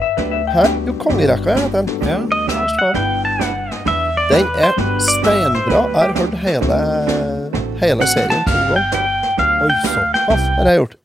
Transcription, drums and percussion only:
0.17 brush sweep soft
0.17 kick soft
0.17 snare soft
0.64 kick soft
0.64 snare medium
0.64 hi-hat pedal medium
1.10 brush sweep soft
1.10 kick soft
1.10 snare soft
1.56 kick soft
1.56 snare medium
1.56 hi-hat pedal medium
1.87 snare soft
2.02 brush sweep soft
2.02 kick soft
2.02 snare soft
2.48 kick soft
2.48 snare medium
2.48 hi-hat pedal medium
2.94 brush sweep medium
2.94 kick soft
2.94 snare medium
3.40 kick soft
3.40 snare medium
3.40 hi-hat pedal medium
3.71 snare soft
3.86 brush sweep medium
3.86 kick soft
3.86 snare soft
4.32 kick soft
4.32 snare medium
4.32 hi-hat pedal medium
4.78 brush sweep soft
4.78 kick soft
4.78 snare soft
5.24 kick soft
5.24 snare medium
5.24 hi-hat pedal medium
5.54 snare soft
5.70 brush sweep medium
5.70 kick soft
5.70 snare soft
6.16 kick soft
6.16 snare medium
6.16 hi-hat pedal medium
6.47 snare soft
6.62 brush sweep medium
6.62 kick soft
6.62 snare soft
7.08 kick soft
7.08 snare medium
7.08 hi-hat pedal medium
7.54 brush sweep medium
7.54 kick soft
7.54 snare soft
8.01 hi-hat pedal medium
8.16 snare medium
8.31 snare medium
8.47 brush sweep medium
8.47 kick medium
8.47 snare medium
8.47 crash medium
8.92 kick soft
8.92 snare medium
8.92 hi-hat pedal medium
9.23 snare soft
9.38 brush sweep soft
9.38 kick soft
9.38 snare soft
9.84 kick soft
9.84 snare medium
9.84 hi-hat pedal medium
10.15 snare soft
10.30 brush sweep medium
10.30 kick soft
10.30 snare medium

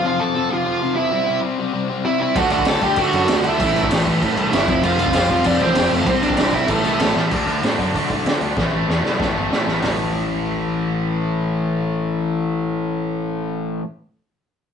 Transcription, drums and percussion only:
2.36 kick loud
2.36 crash medium
2.50 crash medium
2.59 kick medium
2.65 snare loud
2.65 crash loud
2.81 kick medium
2.81 crash medium
2.96 kick medium
2.96 crash medium
3.13 crash medium
3.28 snare loud
3.28 crash loud
3.44 crash medium
3.60 kick loud
3.60 crash medium
3.76 crash medium
3.83 kick medium
3.91 snare loud
3.91 crash loud
4.06 kick medium
4.06 crash medium
4.22 kick loud
4.22 crash medium
4.37 crash medium
4.53 snare loud
4.53 crash medium
4.68 kick loud
4.68 crash medium
4.83 crash medium
4.99 crash medium
5.06 kick loud
5.13 snare loud
5.13 crash loud
5.29 kick loud
5.29 crash medium
5.44 kick medium
5.44 crash medium
5.60 crash medium
5.75 snare loud
5.75 crash loud
5.91 crash medium
6.07 kick loud
6.07 crash medium
6.23 crash medium
6.30 kick medium
6.37 snare loud
6.37 crash loud
6.53 kick loud
6.53 crash medium
6.68 kick medium
6.68 crash medium
6.84 crash medium
7.00 snare loud
7.00 crash medium
7.17 snare medium
7.31 kick loud
7.31 crash loud
7.47 open hi-hat medium
7.63 snare loud
7.63 open hi-hat medium
7.79 kick medium
7.79 open hi-hat medium
7.94 kick medium
7.94 open hi-hat medium
8.10 kick medium
8.10 open hi-hat medium
8.26 snare loud
8.26 open hi-hat medium
8.41 open hi-hat medium
8.57 kick loud
8.57 snare medium
8.90 snare medium
9.05 snare medium
9.20 kick loud
9.20 snare medium
9.52 snare loud
9.68 snare medium
9.82 snare medium
9.82 floor tom loud
9.82 open hi-hat medium

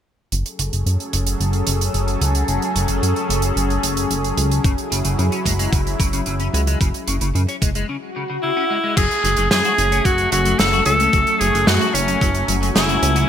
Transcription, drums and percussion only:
0.32 closed hi-hat medium
0.46 closed hi-hat soft
0.59 closed hi-hat medium
0.73 closed hi-hat medium
0.87 closed hi-hat medium
1.00 closed hi-hat soft
1.13 closed hi-hat loud
1.27 closed hi-hat medium
1.41 closed hi-hat medium
1.53 closed hi-hat soft
1.67 closed hi-hat loud
1.81 closed hi-hat medium
1.94 closed hi-hat medium
2.08 closed hi-hat soft
2.21 closed hi-hat loud
2.35 closed hi-hat medium
2.48 closed hi-hat medium
2.62 closed hi-hat soft
2.76 closed hi-hat medium
2.88 closed hi-hat medium
3.03 closed hi-hat medium
3.16 closed hi-hat soft
3.30 closed hi-hat loud
3.42 closed hi-hat medium
3.57 closed hi-hat medium
3.70 closed hi-hat soft
3.83 closed hi-hat loud
3.97 closed hi-hat medium
4.11 closed hi-hat medium
4.24 closed hi-hat soft
4.38 closed hi-hat medium
4.51 closed hi-hat medium
4.64 kick loud
4.64 closed hi-hat medium
4.78 closed hi-hat soft
4.92 closed hi-hat loud
5.05 closed hi-hat medium
5.19 closed hi-hat medium
5.32 closed hi-hat soft
5.46 kick medium
5.46 closed hi-hat loud
5.59 closed hi-hat medium
5.73 kick loud
5.73 closed hi-hat medium
5.87 closed hi-hat soft
6.00 kick loud
6.00 closed hi-hat medium
6.13 closed hi-hat medium
6.26 closed hi-hat medium
6.40 closed hi-hat soft
6.54 closed hi-hat medium
6.67 closed hi-hat medium
6.81 kick loud
6.81 closed hi-hat medium
6.94 closed hi-hat soft
7.08 closed hi-hat medium
7.21 closed hi-hat medium
7.35 closed hi-hat medium
7.49 closed hi-hat soft
7.62 kick loud
7.62 closed hi-hat loud
7.75 closed hi-hat medium
8.97 kick loud
8.97 closed hi-hat medium
8.97 crash medium
9.11 closed hi-hat soft
9.25 closed hi-hat medium
9.37 closed hi-hat medium
9.51 snare loud
9.51 closed hi-hat medium
9.65 closed hi-hat soft
9.78 closed hi-hat medium
9.92 closed hi-hat medium
10.05 kick loud
10.05 closed hi-hat medium
10.18 closed hi-hat soft
10.32 closed hi-hat loud
10.45 closed hi-hat medium
10.59 snare loud
10.59 closed hi-hat medium
10.73 closed hi-hat soft
10.86 closed hi-hat loud
11.00 closed hi-hat medium
11.13 kick loud
11.13 closed hi-hat medium
11.27 closed hi-hat soft
11.41 closed hi-hat loud
11.55 closed hi-hat medium
11.67 snare loud
11.67 closed hi-hat medium
11.81 closed hi-hat soft
11.95 closed hi-hat loud
12.08 closed hi-hat medium
12.21 kick loud
12.21 closed hi-hat medium
12.35 closed hi-hat soft
12.48 closed hi-hat loud
12.63 closed hi-hat medium
12.76 snare loud
12.76 closed hi-hat medium
12.89 closed hi-hat soft
13.03 closed hi-hat loud
13.16 closed hi-hat medium

